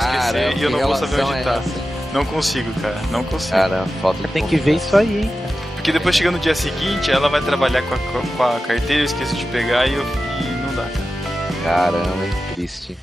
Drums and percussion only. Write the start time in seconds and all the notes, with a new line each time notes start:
0.02 kick, open hi-hat
0.56 snare, open hi-hat
0.84 kick
1.12 kick, open hi-hat
1.66 snare, open hi-hat
2.21 kick, open hi-hat
2.77 snare, open hi-hat
3.04 kick
3.31 kick, open hi-hat
3.86 snare, open hi-hat
4.41 kick, open hi-hat
4.96 snare, open hi-hat
5.23 kick
5.49 kick, open hi-hat
6.05 snare, open hi-hat
6.59 kick, crash
6.87 open hi-hat
7.13 snare, open hi-hat
7.41 open hi-hat
7.68 kick, open hi-hat
7.96 kick, open hi-hat
8.24 snare, open hi-hat
8.51 open hi-hat
8.78 kick, open hi-hat
9.06 open hi-hat
9.32 snare, open hi-hat
9.59 open hi-hat
9.86 kick, open hi-hat
10.13 kick, open hi-hat
10.40 snare, open hi-hat
10.68 open hi-hat
10.94 kick, open hi-hat
11.22 open hi-hat
11.50 snare, open hi-hat
11.77 open hi-hat
12.04 kick, open hi-hat
12.32 kick, open hi-hat